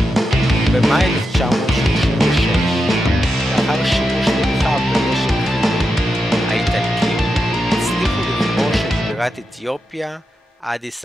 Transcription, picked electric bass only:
0.00 A1
0.33 C2
0.50 A1
0.67 A1
0.84 D2
1.01 A1
1.18 muted picked electric bass stroke
1.35 A1
1.69 C2
1.86 A1
2.03 A1
2.20 D2
2.37 A1
2.54 F2
2.89 A1
3.06 G1
3.23 C2
3.57 C2
3.92 C2
4.27 C2
4.61 C2
4.78 C2
4.95 C2
5.12 C2
5.29 A#1
5.46 C2
5.63 A1
5.98 A#1
6.32 A#1
6.67 A#1
7.02 A#1
7.36 A#1
7.53 A#1
7.70 A#1
7.87 A#1
8.06 G1
8.22 A#1
8.39 A#1
8.74 A1
8.91 A1

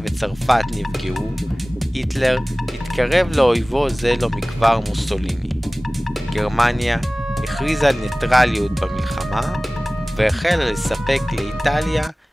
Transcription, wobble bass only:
0.07 D#1
0.94 D#1
1.16 D#1
1.38 A#1
1.81 D#1
2.68 D#1
3.34 D#2
3.55 D#1
4.42 D#1
4.64 D#1
4.86 A#1
5.29 D#1
6.16 D#1
6.81 A#1
6.94 F#1
7.03 D#1
7.90 D#1
8.12 D#1
8.33 A#1
8.77 D#1
9.64 D#1
10.29 D#2
10.51 D#1
11.38 D#1
11.60 D#1
11.81 A#1

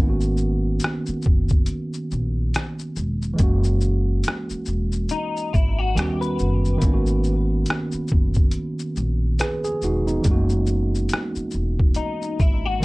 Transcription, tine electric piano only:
Already playing: D#3 A#3
0.00 B3 C#4 E4
0.10 F#4
3.34 E3 G#3
3.38 A#3 C#4
3.43 F#4
5.95 D#3 G3 B3 C#4
6.00 F#4
6.78 D#3 A#3
6.82 B3 C#4
6.88 E4
6.94 F#4
9.40 G#4 B4
9.64 G#4
9.84 D#4 F#4
10.07 B3 D#4
10.22 E3 G#3
10.27 A3 C#4
10.31 A#3 F#4
12.80 D#3 G3

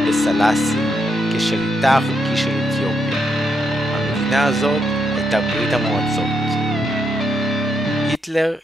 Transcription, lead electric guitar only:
0.05 B4
0.72 C#5
1.09 B4
2.10 C#5
3.14 D5
4.16 B4
4.82 C#5
5.16 D5
5.84 F#5
6.77 E5
7.21 D5

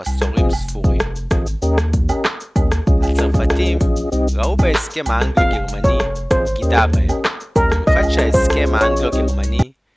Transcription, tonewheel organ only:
0.37 C4 F4 G#4 D#5
0.84 C4 F4 G#4 D#5
1.31 C4 F4 G#4 D#5
1.62 C#4 G4 A#4 D#5
2.09 C#4 G4 A#4 D#5
2.56 C#4 G4 A#4 D#5
2.87 C#4 F4 G#4 D#5
3.34 C#4 F4 G#4 D#5
3.81 C#4 F4 G#4 D#5
4.12 C4 D#4 G4 D#5
4.59 C4 D#4 G4 D#5
5.37 C4 F4 G#4 D#5
5.84 C4 F4 G#4 D#5
6.31 C4 F4 G#4 D#5
6.62 C#4 G4 A#4 D#5
7.09 C#4 G4 A#4 D#5
7.56 C#4 G4 A#4 D#5
7.87 C#4 F4 G#4 D#5
8.34 C#4 F4 G#4 D#5
8.81 C#4 F4 G#4 D#5
9.12 C4 D#4 G4 D#5
9.59 C4 D#4 G4 D#5

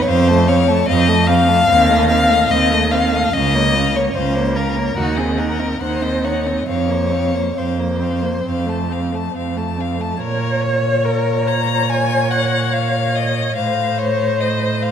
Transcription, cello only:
0.07 F2
0.88 F2
1.68 D#2
2.50 D#2
3.33 C#2
4.15 C#2
4.96 D#2
5.81 D#2
6.68 F2
7.56 F2
8.46 F2
9.34 F2
10.20 A#2
13.57 A2

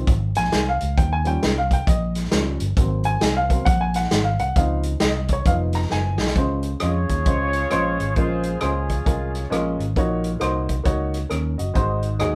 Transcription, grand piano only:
0.37 G#5
0.69 F5
0.98 G5
1.13 G#5
1.24 F3 G3 C#4 G5
1.58 F5
1.73 G5
1.89 D#5
2.32 F3 G3 C#4
2.78 F#3 A#3 C4
3.05 G#5
3.37 F5
3.50 F#3 A#3 C4
3.65 F#5
3.81 G#5
3.96 F#5
4.24 F5
4.40 F#5
4.56 F3 C4 D#4 F5
5.01 D#5
5.33 C#5
5.46 F3 B3 D#4 F5
5.75 A#5
5.92 G#5
6.36 C#3 G#3 C#4 F4 C5
6.81 G#3 C#4 F4 D#5
7.25 G#3 C#4 F4 C5
7.70 G#3 C#4 F4 C5
8.16 A#2 G#3 C#4 F4 A#4
8.61 G#3 C#4 F4 C5
9.05 G#3 C#4 F4 A#4
9.50 G#3 C#4 F4 A#4
9.97 A#2 A#3 D#4 F#4 C#5
10.40 A#3 D#4 F#4 C5
10.84 A#3 D#4 F#4 C#5
11.29 C#4 A#4
11.58 F#4 D#5
11.74 G#2 G#3 D#4 F#4 C5
12.19 G#3 D#4 F#4 G#4

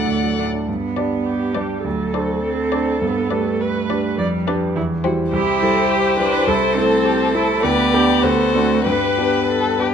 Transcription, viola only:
Already playing: A4
1.26 G4
1.85 A4
3.61 B4
4.18 D5
4.47 D4
4.76 E4
5.04 F#4
5.32 G4
5.62 A4
5.90 G4
6.18 B4
6.48 A4
7.05 G4
7.34 A4
7.64 B4
7.94 G4
8.24 A4
8.86 B4

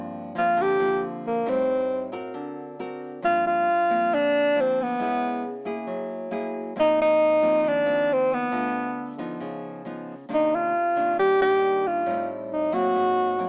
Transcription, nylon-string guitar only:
Already playing: G2 F3 A#3 C4
0.35 F3 A#3 C4
0.57 D3
0.79 F3 A#3 C4
1.46 A2 G3 C4 D#4
2.12 C4 F#4 A#4
2.34 D3
2.79 C4 F#4 A#4
3.22 G2 F3 A#3 C4
3.90 F3 A#3 C4
4.12 D3
4.55 F3 A#3 C4
4.99 C#3 G#3 B3 E4
5.65 A#3 E4 G#4
5.87 F#3
6.31 A#3 E4 G#4
6.76 G#2 F3 A#3 C4
7.42 F3 A#3 C4
7.64 D#3
7.85 F3 A#3 C4
8.52 D3 A3 F4
9.19 F3 B3 D#4
9.41 C#3
9.85 F3 B3 D#4
10.29 C3 D#3 A#3 D4
10.96 D#3 A#3 D4
11.19 G2
11.41 D#3 A#3 D4
12.06 A2 G3 C4 D#4
12.72 F#3 A#3 C4
12.96 G#2
13.39 F#3 A#3 C4

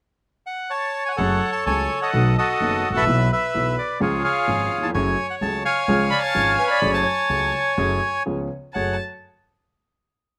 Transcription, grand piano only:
1.18 F#2 F#3 A3 C#4 G#4
1.67 C#2 C#3 F#3 A3 C#4 G#4
2.13 B1 B2 D#3 A3 B3 F#4
2.61 F#1 F#2 D#3 A3 B3 F#4
2.90 G#1
2.95 A1
3.00 A#1
3.06 B1 B2 E3 F#3 B3 F#4
3.54 B1 B2 E3 F#3 B3 F#4
4.00 C#2 C#3 F3 G#3 C#4 G#4
4.48 G#1 G#2 F3 G#3 C#4 G#4
4.78 D#2
4.84 E2
4.90 F2
4.95 F#2 F#3 A3 C#4 G#4
5.41 C#2 C#3 F#3 A3 C#4 G#4
5.88 C#2 C#3 F3 G#3 C#4 G#4
6.35 G#1 G#2 F3 G#3 C#4 G#4
6.81 F#2 F#3 A3 C#4 G#4
7.29 C#2 C#3 F#3 A3 C#4 G#4
7.78 F#2 F#3 A3 C#4 G#4
8.26 C#2 C#3 F3 B3 C#4 G#4
8.75 F#2 A3 F#4 G#4

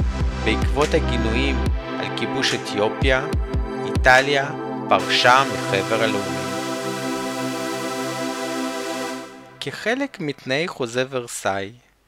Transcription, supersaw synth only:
0.00 C4 E4 G4 B4 E5
0.31 C4 E4 G4 B4 G5
1.66 C4 E4 G4 A4 E5
1.97 C4 E4 G4 A4 G5
3.33 C4 E4 G4 A4 E5
3.64 C4 E4 G4 A4 G5
4.58 C4 E4 G4 A4 G5
4.68 C4 E4 G4 A4 A5
5.00 C4 E4 G4 B4 E5

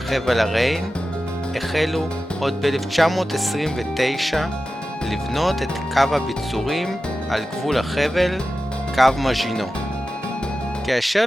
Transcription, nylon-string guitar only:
Already playing: G2
0.08 C4 F4 G#4
0.27 F3
0.60 C4 F4 G#4
0.95 C3
1.13 C4 F4 G#4
1.43 C4 F4 G#4
1.63 F3
1.96 C4 F4 G#4
2.31 C3
2.49 C4 F4 G#4
2.79 C4 D#4 G4
2.98 G#3
3.31 C4 D#4 G4
3.66 D#3
3.84 C4 D#4 G4
4.34 C#3 G#3 C4 F4
4.66 G#3 C4 F4
5.02 G#2
5.19 G#3 C4 F4
5.49 A#3 C#4 G4
5.69 D#3
6.17 A#3 C#4 G4
6.37 A#2
6.54 A#3 C#4 G4
7.04 D#3 G#3 C4 G4
7.52 G#3 C4 G4
7.72 D#3
7.90 G#3 C4 G4
8.20 G#3 F4
8.40 C#3
8.88 G#3 C4 F4
9.08 G#2
9.26 G#3 C4 F4
9.75 C#3 G#3 A#3 F4
10.23 G#3 A#3 F4
10.43 C#3
10.61 G#3 A#3 F4

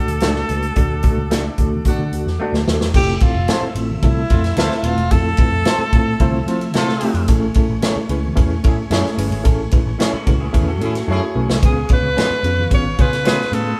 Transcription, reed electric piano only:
Already playing: A3 D4 F#4 A4
0.22 A3 D4 F#4 A4
0.49 A3 D4 F#4 B4
0.76 A3 D4 F#4 A4
1.03 A3 D4 F#4 A4
1.31 A3 D4 F#4 A4
1.59 A3 D4 F#4 A4
1.85 A3 D4 F#4 A4
2.13 A3 D4 F#4 A4
2.41 A3 D4 F#4 A4
2.68 A3 D4 F#4 A4
2.95 A3 C4 E4 F4 A4
3.22 A3 C4 E4 F4 A4
3.50 A3 C4 E4 F4 A4
3.76 A3 C4 E4 F4 A4
4.03 A3 C4 E4 F4 A4
4.31 A3 C4 E4 F4 A4
4.58 A3 C4 E4 F4 B4
4.85 A3 C4 E4 F4 B4
5.11 A3 C4 E4 F4 A4
5.39 A3 C4 E4 F4 B4
5.67 A3 C4 E4 F4 A4
5.93 A3 C4 E4 F4 A4
6.20 A3 C4 E4 F4 C5
6.47 A3 C4 E4 F4 C5
6.75 A3 C4 E4 F4 A4
7.02 A3 C4 E4 F4 G4
7.28 A3 C#4 E4 G#4 A4
7.55 A3 C#4 E4 G#4 A4
7.82 A3 C#4 E4 G#4 A4
8.09 A3 C#4 E4 G#4 B4
8.36 A3 C#4 E4 G#4 B4
8.63 A3 C#4 E4 G#4 A4
8.90 A3 C#4 E4 G#4 A4
9.17 A3 C#4 E4 G#4 B4
9.44 A3 C#4 E4 G#4 A4
9.71 A3 C#4 E4 G#4 B4
9.98 A3 C#4 E4 G#4 A4
10.26 A3 C#4 E4 G#4 B4
10.53 A3 C#4 E4 G#4 B4
10.80 A3 C#4 E4 G#4 A4
11.07 A3 C#4 E4 G#4 A4
11.35 A3 C#4 E4 G#4 B4
11.63 B3 C#4 F4 G#4 B4
11.90 B3 C#4 F4 G#4 C#5
12.16 B3 C#4 F4 G#4 B4
12.43 B3 C#4 F4 G#4 B4
12.70 B3 C#4 F4 G#4 B4
12.98 B3 C#4 F4 G#4 B4
13.25 B3 C#4 F4 G#4
13.52 B3 C#4 F4 G#4 B4

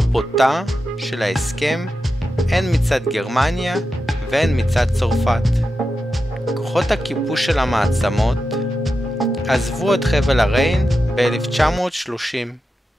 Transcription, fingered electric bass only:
0.00 A#1
2.38 F1
2.72 A#1
4.43 F1
5.45 A#1
7.83 F1
8.18 A#1
10.05 A#1
10.56 F1
10.74 C#2
10.91 A#1

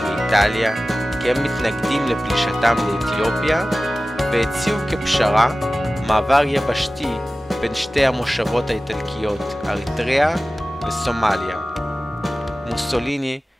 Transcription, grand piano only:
Already playing: D#3 F#3 D#4 F4 F#4 A#4 C#5
0.18 B2 C#4 D#4 F#4 B4
0.89 C#4 D#4 F#4 C#5
1.36 C#4 D#4 F#4 G#4
1.83 C#4 D#4 F#4 B4
2.30 B2 B3 D#4 G#4 B4
2.77 B3 D#4 G#4 A#5
3.24 B3 D#4 G#4 C#5
3.71 B3 D#4 G#4 C#5
4.18 C#3 C#4 F#4 G#4 C#5
4.66 C#4 F#4 G#4 C#5
5.13 C#4 F#4 G#4 C#5
5.61 C#4 F#4 G#4 C#5
6.08 C#3 C#4 F#4 G#4 C#5
6.56 C#4 F#4 G#4 C5
6.62 C#5
7.04 C#4 F#4 G#4 A#4
7.50 C#4 F#4 G#4 B4
7.98 C#3 C#4 F#4 G#4 C#5
8.45 C#4 F#4 G#4 A#4
8.92 C#4 F#4 G#4 B4
9.39 C#4 F#4 G#4 C#5
9.86 D#3 F4 F#4 A#4 D#5
10.33 F4 F#4 A#4 D#5
10.81 F4 F#4 A#4 F5
11.29 F4 F#4 A#4 D#5
11.75 D3 D4 F4 A#4 D5
12.23 D4 F4 A#4 D5
12.72 D4 F4 A#4 F5

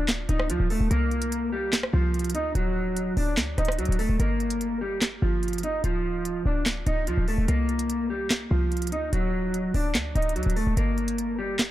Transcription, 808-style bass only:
Already playing: D1
0.29 D1
0.50 D2
0.60 D1
0.80 D1
0.91 C2
1.94 C2
2.35 D2
2.55 D1
3.17 D1
3.37 D2
3.58 D1
3.79 D2
3.89 D1
4.09 D1
4.20 G1
5.22 G1
5.84 D1
6.46 D1
6.87 D1
7.07 D2
7.18 D1
7.38 D1
7.48 C2
8.51 C2
8.92 D2
9.13 D1
9.74 D1
9.95 D2
10.15 D1
10.36 D2
10.46 D1
10.67 D1
10.77 G1

